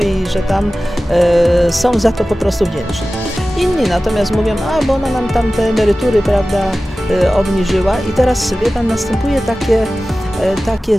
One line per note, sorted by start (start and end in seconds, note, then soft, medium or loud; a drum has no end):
0.00 0.20 D2 medium
0.00 0.22 D4 medium
0.00 1.41 D4 medium
0.00 0.22 F#4 medium
0.00 1.43 F#4 medium
0.00 0.22 B4 medium
0.00 2.38 B4 medium
0.00 0.22 D5 medium
0.00 kick loud
0.00 snare loud
0.00 closed hi-hat medium
0.13 closed hi-hat soft
0.25 0.44 A1 medium
0.25 0.70 D4 loud
0.25 0.70 F#4 medium
0.25 0.70 B4 medium
0.25 0.70 C#5 loud
0.25 closed hi-hat medium
0.37 closed hi-hat soft
0.49 0.68 D2 medium
0.49 kick loud
0.49 closed hi-hat medium
0.61 closed hi-hat soft
0.73 0.82 A1 medium
0.73 0.82 D4 medium
0.73 0.82 F#4 medium
0.73 0.82 B4 medium
0.73 0.82 D5 medium
0.73 closed hi-hat loud
0.85 0.98 D4 medium
0.85 0.98 F#4 medium
0.85 0.98 B4 medium
0.85 0.98 D5 medium
0.85 closed hi-hat soft
0.97 1.16 D2 loud
0.97 kick loud
0.97 snare loud
0.97 closed hi-hat medium
1.09 closed hi-hat soft
1.21 1.30 A1 medium
1.21 1.66 E4 medium
1.21 1.66 G4 medium
1.21 1.66 B4 medium
1.21 1.66 E5 loud
1.21 closed hi-hat medium
1.33 closed hi-hat soft
1.45 1.64 E2 medium
1.45 2.40 E4 medium
1.45 2.40 G4 medium
1.45 kick loud
1.45 closed hi-hat medium
1.57 closed hi-hat soft
1.69 1.78 E1 medium
1.69 2.14 E4 medium
1.69 2.14 G4 medium
1.69 2.14 B4 medium
1.69 2.14 E5 medium
1.69 closed hi-hat loud
1.81 closed hi-hat soft
1.93 2.12 E2 medium
1.93 kick loud
1.93 snare loud
1.93 closed hi-hat medium
2.05 closed hi-hat soft
2.17 2.36 E1 medium
2.17 2.62 E4 loud
2.17 2.62 A4 medium
2.17 2.62 C#5 medium
2.17 2.62 E5 loud
2.17 closed hi-hat medium
2.29 closed hi-hat soft
2.41 2.50 A1 medium
2.41 3.36 A3 medium
2.41 3.36 A4 medium
2.41 3.36 C#5 medium
2.41 3.36 E5 medium
2.41 kick loud
2.41 closed hi-hat medium
2.41 reverse cymbal medium
2.53 snare soft
2.53 closed hi-hat soft
2.65 2.74 A2 loud
2.65 3.10 E4 medium
2.65 3.10 A4 medium
2.65 3.10 C#5 medium
2.65 3.10 E5 medium
2.65 closed hi-hat medium
2.77 closed hi-hat soft
2.89 2.98 A1 medium
2.89 kick loud
2.89 snare medium
2.89 closed hi-hat medium
3.01 snare medium
3.01 closed hi-hat soft
3.13 3.22 A2 medium
3.13 3.26 E4 medium
3.13 3.26 A4 medium
3.13 3.26 C#5 medium
3.13 3.26 G5 loud
3.13 closed hi-hat loud
3.25 snare medium
3.25 closed hi-hat soft
3.37 3.56 D2 loud
3.37 7.17 F#4 medium
3.37 3.76 F#4 loud
3.37 10.78 A4 medium
3.37 10.78 D5 medium
3.37 9.09 A5 medium
3.37 kick loud
3.37 closed hi-hat medium
3.37 crash loud
3.37 downlifter medium
3.49 closed hi-hat soft
3.61 3.70 A1 medium
3.61 4.06 A3 medium
3.61 4.06 D4 medium
3.61 4.06 F#4 medium
3.61 4.06 A4 medium
3.61 open hi-hat loud
3.73 closed hi-hat soft
3.85 4.04 D2 medium
3.85 4.24 F#4 loud
3.85 kick loud
3.85 snare loud
3.85 clap loud
3.85 closed hi-hat medium
3.97 closed hi-hat soft
4.09 4.28 A1 medium
4.09 4.54 A3 loud
4.09 4.54 D4 medium
4.09 4.54 F#4 medium
4.09 4.54 A4 loud
4.09 open hi-hat medium
4.21 closed hi-hat soft
4.33 4.52 D2 medium
4.33 4.72 E4 medium
4.33 kick loud
4.33 closed hi-hat medium
4.45 closed hi-hat soft
4.57 4.66 A1 medium
4.57 4.66 A3 medium
4.57 4.66 D4 medium
4.57 4.66 F#4 medium
4.57 4.66 A4 medium
4.57 open hi-hat loud
4.69 4.82 A3 medium
4.69 4.82 D4 medium
4.69 4.82 F#4 medium
4.69 4.82 A4 medium
4.69 closed hi-hat soft
4.81 5.00 D2 medium
4.81 kick loud
4.81 snare loud
4.81 clap medium
4.81 closed hi-hat medium
4.93 closed hi-hat soft
5.05 5.14 A1 medium
5.05 5.50 A3 loud
5.05 5.50 D4 medium
5.05 5.25 F#4 medium
5.05 5.50 F#4 medium
5.05 5.50 A4 loud
5.05 open hi-hat medium
5.17 closed hi-hat soft
5.29 5.48 D2 medium
5.29 5.68 A4 loud
5.29 kick loud
5.29 closed hi-hat medium
5.41 closed hi-hat soft
5.53 5.62 A1 medium
5.53 5.98 A3 medium
5.53 5.98 D4 medium
5.53 5.98 F#4 medium
5.53 5.98 A4 medium
5.53 open hi-hat loud
5.65 closed hi-hat soft
5.77 5.96 D2 medium
5.77 6.16 A4 loud
5.77 kick loud
5.77 snare loud
5.77 clap loud
5.77 closed hi-hat medium
5.89 closed hi-hat soft
6.01 6.20 A1 medium
6.01 6.46 A3 loud
6.01 6.46 D4 medium
6.01 6.46 F#4 medium
6.01 6.46 A4 loud
6.01 open hi-hat medium
6.13 closed hi-hat soft
6.25 6.44 D2 loud
6.25 6.64 F#4 medium
6.25 kick loud
6.25 closed hi-hat medium
6.37 closed hi-hat soft
6.49 6.58 A1 medium
6.49 6.58 A3 medium
6.49 6.58 D4 medium
6.49 6.58 F#4 medium
6.49 6.58 A4 medium
6.49 open hi-hat loud
6.61 6.74 A3 medium
6.61 6.74 D4 medium
6.61 6.74 F#4 medium
6.61 6.74 A4 loud
6.61 closed hi-hat soft
6.73 6.92 D2 medium
6.73 kick loud
6.73 snare loud
6.73 clap medium
6.73 closed hi-hat medium
6.85 closed hi-hat soft
6.97 7.06 A1 medium
6.97 7.42 A3 loud
6.97 7.42 D4 medium
6.97 7.42 G4 medium
6.97 7.17 A4 medium
6.97 7.42 A4 loud
6.97 open hi-hat medium
7.09 closed hi-hat soft
7.21 7.40 G1 loud
7.21 10.78 G3 medium
7.21 7.60 A4 loud
7.21 kick loud
7.21 closed hi-hat medium
7.33 closed hi-hat soft
7.45 7.54 G2 medium
7.45 7.90 A3 medium
7.45 7.90 D4 medium
7.45 7.90 G4 medium
7.45 7.90 A4 medium
7.45 open hi-hat loud
7.57 closed hi-hat soft
7.69 7.88 G1 medium
7.69 8.08 A4 loud
7.69 kick loud
7.69 snare loud
7.69 clap loud
7.69 closed hi-hat medium
7.81 closed hi-hat soft
7.93 8.12 G2 medium
7.93 8.38 A3 loud
7.93 8.38 D4 medium
7.93 8.38 G4 medium
7.93 8.38 A4 loud
7.93 open hi-hat medium
8.05 closed hi-hat soft
8.17 8.36 G1 loud
8.17 8.56 G4 loud
8.17 kick loud
8.17 closed hi-hat medium
8.29 closed hi-hat soft
8.41 8.50 G2 loud
8.41 8.50 A3 medium
8.41 8.50 D4 medium
8.41 8.50 G4 medium
8.41 8.50 A4 loud
8.41 open hi-hat loud
8.53 8.66 A3 medium
8.53 8.66 D4 medium
8.53 8.66 G4 medium
8.53 8.66 A4 loud
8.53 closed hi-hat soft
8.65 8.84 G1 medium
8.65 kick loud
8.65 snare loud
8.65 clap medium
8.65 closed hi-hat medium
8.77 closed hi-hat soft
8.89 8.98 G2 medium
8.89 9.34 A3 medium
8.89 9.34 D4 medium
8.89 9.34 G4 medium
8.89 9.34 A4 loud
8.89 9.09 A4 medium
8.89 open hi-hat medium
9.01 closed hi-hat soft
9.13 9.32 G1 loud
9.13 9.52 G4 loud
9.13 10.78 A5 medium
9.13 kick loud
9.13 closed hi-hat medium
9.25 closed hi-hat soft
9.37 9.46 G2 medium
9.37 9.82 A3 medium
9.37 9.82 D4 medium
9.37 9.82 G4 medium
9.37 9.82 A4 medium
9.37 open hi-hat loud
9.49 closed hi-hat soft
9.61 9.80 G1 medium
9.61 10.00 G4 loud
9.61 kick loud
9.61 snare loud
9.61 clap loud
9.61 closed hi-hat medium
9.73 closed hi-hat soft
9.85 10.04 G2 medium
9.85 10.30 A3 loud
9.85 10.30 D4 medium
9.85 10.30 G4 medium
9.85 10.30 A4 loud
9.85 open hi-hat medium
9.97 closed hi-hat soft
10.09 10.28 G1 loud
10.09 10.48 F#4 medium
10.09 kick loud
10.09 closed hi-hat medium
10.21 closed hi-hat soft
10.33 10.43 G2 medium
10.33 10.78 A3 medium
10.33 10.78 D4 medium
10.33 10.78 G4 medium
10.33 10.78 A4 medium
10.33 open hi-hat loud
10.45 closed hi-hat soft
10.57 10.76 G1 medium
10.57 kick loud
10.57 snare loud
10.57 clap medium
10.57 closed hi-hat medium
10.69 closed hi-hat soft